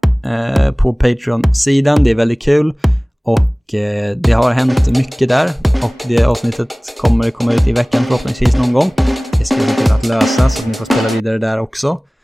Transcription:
\new DrumStaff \with { instrumentName = "Drums" } \drummode { \time 4/4 \tempo 4 = 171 bd4 r8 bd8 r4 r4 | bd4 r8 bd8 r4 r4 | bd4 r8 bd8 r4 r4 | <hh bd>8 hh8 hh16 sn16 <hh bd>8 hh8 hh8 hho16 hh16 hh8 |
<hh bd>16 sn16 hh8 hh8 <hh bd>8 hh16 hh16 hh8 hh8 hh16 hh16 | <hh bd>8 hh8 hh16 sn16 <hh bd>8 hh8 <hh sn>16 sn16 hho16 hh16 hh8 | <hh bd>16 sn16 hh8 hh8 <hh bd sn>16 <hh sn>16 hh16 hh16 <hh bd>8 <hh sn>16 <hh sn>16 <hh sn>16 <hh sn>16 | <hh bd>8 hh16 ss16 <hh sn>16 <ss sn>16 <hh bd>8 hh8 hh8 <hh hho sn>16 <hh ss>16 hh8 | }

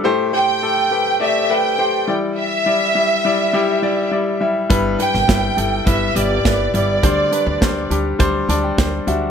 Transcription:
<<
  \new Staff \with { instrumentName = "Violin section" } { \time 4/4 \key g \major \tempo 4 = 103 r8 g''4. e''8 g''4 r8 | e''2. r4 | r8 g''4. e''8 d''4 d''8~ | d''4. r2 r8 | }
  \new Staff \with { instrumentName = "Grand piano" } { \time 4/4 \key g \major << { a,4. r2 e8~ | e4 r2. | g,4. r2 r8 | d4. r4 a''16 g''16 g''8 e''8 | } \\ { <a g' c''>8 <a g' c''>8 <a g' a'>8 <a g' b'>8 <a g' d''>8 <a g' b'>8 <a g' c''>8 <g e' d''>8~ | <g e' d''>8 <g e' d''>8 <g e' e''>8 <g e' d''>8 <g e' g'>8 <g e' d''>8 <g e' d''>8 <g e' e''>8 | <g e' b'>8 <g e' b'>8 <g e' b'>8 <g e' a'>8 <g e' b'>8 <g e' g'>8 <g e' b'>8 <g e' g'>8 | <g d' c''>8 <g d' b'>8 <g d' c''>8 <g d' g'>8 <g d' c''>8 <g d' d''>8 <g d' c''>8 <g d' fis'>8 | } >> }
  \new Staff \with { instrumentName = "Upright bass" } { \clef bass \time 4/4 \key g \major r1 | r1 | g,,8 r16 g,,16 g,,8 g,,8 g,,8 g,,8 g,,8 g,,8 | d,8 r16 d,16 d,8 d,8 d,8 d,8 d,8 d,8 | }
  \new DrumStaff \with { instrumentName = "Drums" } \drummode { \time 4/4 r4 r4 r4 r4 | r4 r4 r4 r4 | <hh bd>8 hh16 sn16 <hh bd sn>8 hh8 <hh bd>8 hh8 <hh bd sn>8 hh8 | <hh bd>8 hh8 <hh bd sn>8 hh8 <hh bd>8 hh8 <hh bd sn>8 hh8 | }
>>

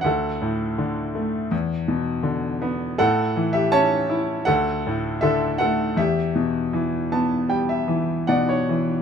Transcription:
<<
  \new Staff \with { instrumentName = "Grand piano" } { \time 4/4 \key e \dorian \tempo 4 = 80 << { <a' fis''>2 r2 | <a' fis''>8. <g' e''>16 <cis'' a''>4 <a' fis''>4 <a' e''>8 <a' fis''>8 | <g' e''>2. fis''4 | } \\ { r1 | r1 | r4. a''8 g''16 e''8. d''16 cis''8. | } >> }
  \new Staff \with { instrumentName = "Grand piano" } { \clef bass \time 4/4 \key e \dorian d,8 a,8 d8 a8 e,8 b,8 d8 b8 | a,8 e8 cis'8 e'8 d,8 a,8 d8 a8 | e,8 b,8 e8 b8 g8 e8 b,8 e8 | }
>>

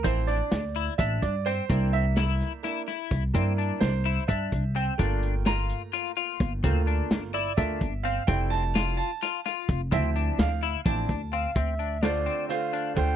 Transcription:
<<
  \new Staff \with { instrumentName = "Flute" } { \time 7/8 \key d \minor \tempo 4 = 128 r2. r8 | r2. r8 | r2. r8 | r2. r8 |
r2. r8 | r2. r8 | r2. f''8 | e''4 d''4 f''4 g''8 | }
  \new Staff \with { instrumentName = "Grand piano" } { \time 7/8 \key d \minor << { c''8 d''4. e''8 d''8 c''8~ | c''8 e''4. r4. | r4 c''4 e''4 g''8~ | g''4 bes''4. r4 |
r4. d''8 e''4 f''8 | g''8 a''4 a''4 r4 | e''4 f''4 a''4. | r4 <d a f' c''>4 <d a f' c''>4 <d a f' c''>8 | } \\ { <f c' e'>8 r2. | <bes d' e'>2 <bes d' e'>8 r4 | <bes d' e'>4. r2 | <a bes f'>2.~ <a bes f'>8 |
<a bes f'>4. r8 <a bes f'>8 r4 | <g a e'>4. r2 | <f c' e'>4. r8 <f c' e'>8 r4 | r2. r8 | } >> }
  \new Staff \with { instrumentName = "Clean electric guitar" } { \time 7/8 \key d \minor c'8 d'4 e'8 d'4 c'8 | c'4 e'4 e'8 e'4 | c'8 d'4 e'8 d'4 c'8 | d'4 f'4 f'8 f'4 |
c'8 d'4 e'8 d'4 c'8 | c'4 f'4 f'8 f'4 | c'8 d'4 e'8 d'4 c'8 | c'8 d'8 d'8 c'4 d'4 | }
  \new Staff \with { instrumentName = "Upright bass" } { \clef bass \time 7/8 \key d \minor a,,4 d,4 a,,8 g,4 | c,2 r4 c,8 | g,4 c,4 g,8 c,4 | g,,2 r4 g,,8 |
d,4 g,,4 d,8 g,,4 | f,,2 r4 f,,8 | d,4 d,4 a,,8 d,4 | d,2 r4 d,8 | }
  \new DrumStaff \with { instrumentName = "Drums" } \drummode { \time 7/8 <hh bd>8 <hh sn>8 <hh sn>8 hh8 <hh bd>8 <hh bd>8 <hh sn>8 | <hh bd>8 hh8 <hh sn>8 <hh sn>8 <hh sn>8 <hh sn>8 <hh bd sn>8 | <hh bd>8 hh8 <hh sn>8 hh8 <hh bd>8 <hh bd>8 hh8 | <hh bd>8 hh8 <hh sn>8 hh8 hh8 hh8 <hh bd>8 |
<hh bd>8 hh8 <hh sn>8 hh8 <hh bd sn>8 <hh bd>8 hh8 | <hh bd>8 <hh sn>8 <hh sn>8 hh8 <hh sn>8 <hh sn>8 <hh bd>8 | <hh bd>8 hh8 <hh sn>8 hh8 <hh bd sn>8 <hh bd>8 hh8 | <hh bd>8 hh8 <hh sn>8 hh8 hh8 hh8 <hh bd>8 | }
>>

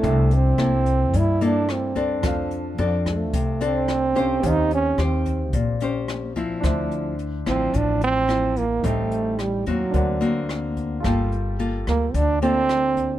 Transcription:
<<
  \new Staff \with { instrumentName = "Grand piano" } { \time 4/4 \key d \minor \tempo 4 = 109 <d' a' e''>1 | <d' a' c'' f''>2.~ <d' a' c'' f''>8 <d' a' c'' f''>8 | <c' g' c'' f''>1 | <d' c'' e''>1 |
<ees' a' c'' g''>2 <d' ais' c'' fis''>2 | <f' a' g''>1 | }
  \new Staff \with { instrumentName = "Nylon-string guitar" } { \time 4/4 \key d \minor << { <e' a'>4 <bes e' a'>4. <bes e' a'>4 <c' d' a'>8~ | <c' d' a'>4 <c' d' a'>4 r8 <c' d' a'>4 <cis' g' c''>8~ | <cis' g' c''>4 <g' c''>4. <des' g' c''>4 <f c' e'>8~ | <f c' e'>4 r8 <f c' e'>4. <f c' e'>8 r8 |
<g c' ees'>4. <bes c' fis'>4 <ais c' fis'>4. | <bes f' a'>4 <bes f' a'>4 r8 <bes f' a'>4. | } \\ { c2 g,2 | f2 c2 | ees2 bes,2 | d2 a,2 |
a,2 d2 | g2 d2 | } >> }
  \new Staff \with { instrumentName = "Trombone" } { \time 4/4 \key d \minor a8 c'4. e'8 d'8 c'4 | r4. a4 c'4. | ees'8 des'8 c'4 r2 | r4. c'8 d'8 c'4 bes8 |
a4 g8 fis4. r4 | r4. bes8 d'8 c'4. | }
  \new Staff \with { instrumentName = "Upright bass" } { \clef bass \time 4/4 \key d \minor c,4 c,4 g,2 | f,4 f,4 c,2 | ees,4 ees,4 bes,,2 | d,4. a,,8 a,,2 |
a,,4. ees,8 d,2 | g,,4. d,8 d,2 | }
  \new DrumStaff \with { instrumentName = "Drums" } \drummode { \time 4/4 <hh bd>8 hh8 <hh ss>8 <hh bd>8 <hh bd>8 hh8 <hh ss>8 <hh bd>8 | <hh bd ss>8 hh8 hh8 <hh bd ss>8 <hh bd>8 hh8 <hh ss>8 <hh bd>8 | <hh bd>8 hh8 <hh ss>8 <hh bd>8 <hh bd>8 hh8 <hh ss>8 <hh bd>8 | <hh bd ss>8 hh8 hh8 <hh bd ss>8 <hh bd>8 hh8 <hh ss>8 <hh bd>8 |
<hh bd>8 hh8 <hh ss>8 <hh bd>8 <hh bd>8 hh8 <hh ss>8 <hh bd>8 | <hh bd ss>8 hh8 hh8 <hh bd ss>8 <hh bd>8 hh8 <hh ss>8 <hh bd>8 | }
>>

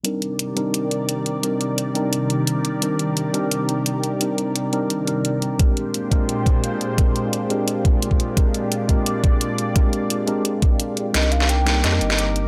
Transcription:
<<
  \new Staff \with { instrumentName = "Soft synth lead" } { \time 4/4 \key c \minor \tempo 4 = 173 r1 | r1 | r1 | r1 |
r1 | r1 | r1 | r1 |
ees''8 f''8 g''4 ees''2 | }
  \new Staff \with { instrumentName = "Analog synth pad" } { \time 4/4 \key c \minor << { d''1~ | d''1~ | d''1~ | d''1 |
c''1~ | c''1 | d''1~ | d''1 |
r1 | } \\ { <c ees g' bes'>1~ | <c ees g' bes'>1~ | <c ees g' bes'>1~ | <c ees g' bes'>1 |
<bes, aes d' f' g'>1~ | <bes, aes d' f' g'>1~ | <bes, aes d' f' g'>1~ | <bes, aes d' f' g'>1 |
<g' bes' d'''>1 | } >> }
  \new Staff \with { instrumentName = "Tine electric piano" } { \time 4/4 \key c \minor <g c' d' ees' bes'>4. <g c' d' ees' bes'>2~ <g c' d' ees' bes'>8 | <g c' d' ees' bes'>4. <g c' d' ees' bes'>2~ <g c' d' ees' bes'>8 | <g c' d' ees' bes'>4. <g c' d' ees' bes'>2~ <g c' d' ees' bes'>8 | <g c' d' ees' bes'>4. <g c' d' ees' bes'>4 <g c' d' ees' bes'>4. |
<aes c' d' g' bes'>4. <aes c' d' g' bes'>2~ <aes c' d' g' bes'>8 | <aes c' d' g' bes'>4. <aes c' d' g' bes'>2~ <aes c' d' g' bes'>8 | <aes c' d' g' bes'>4. <aes c' d' g' bes'>2~ <aes c' d' g' bes'>8 | <aes c' d' g' bes'>4. <aes c' d' g' bes'>2~ <aes c' d' g' bes'>8 |
<g c' d' ees' bes'>4. <g bes c' ees' bes'>2~ <g bes c' ees' bes'>8 | }
  \new Staff \with { instrumentName = "Sub bass" } { \clef bass \time 4/4 \key c \minor r1 | r1 | r1 | r1 |
r1 | r1 | r1 | r1 |
c,2 f,8 g,,4. | }
  \new DrumStaff \with { instrumentName = "Drums" } \drummode { \time 4/4 hh8 hh8 hh8 hh8 hh8 hh8 hh8 hh8 | hh8 hh8 hh8 hh8 hh8 hh8 hh8 hh8 | hh8 hh8 hh8 hh8 hh8 hh8 hh8 hh8 | hh8 hh8 hh8 hh8 hh8 hh8 hh8 hh8 |
<hh bd>8 hh8 hh8 <hh bd>8 hh8 <hh bd>8 hh8 hh8 | <hh bd>8 hh8 hh8 hh8 hh8 <hh bd>8 hh16 bd16 hh8 | <hh bd>8 hh8 hh8 <hh bd>8 hh8 <hh bd>8 hh8 hh8 | <hh bd>8 hh8 hh8 hh8 hh8 <hh bd>8 hh8 hh8 |
<hh sn>16 hh16 hh16 sn16 hh8 <hh sn>8 <hh sn>16 ss16 hh16 <hh sn>16 hh8 hh8 | }
>>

